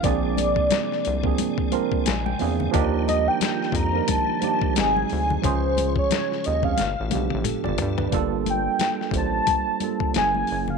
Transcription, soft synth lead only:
X:1
M:4/4
L:1/16
Q:"Swing 16ths" 1/4=89
K:Gm
V:1 name="Soft synth lead"
d12 z4 | z2 e g3 b2 a4 _a4 | c3 _d3 e f4 z4 z | z2 g4 a6 ^g3 f |]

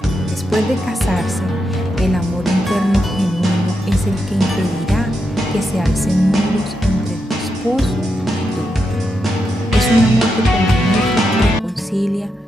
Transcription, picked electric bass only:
X:1
M:4/4
L:1/8
Q:1/4=124
K:F#phr
V:1 name="Picked electric bass" clef=bass
F,,4 F,,4 | B,,,4 B,,, z3 | G,,,4 G,,,4 | D,,4 D,, z3 |
F,,4 F,,4 | [K:Bm] B,,, B,,, z F,, B,,,2 G,, E,, |]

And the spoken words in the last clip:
Después de casarse, el amor interno genuino es el que impedirá que se alcen muros entre tu esposo y tú. Es un amor que comunica, reconcilia,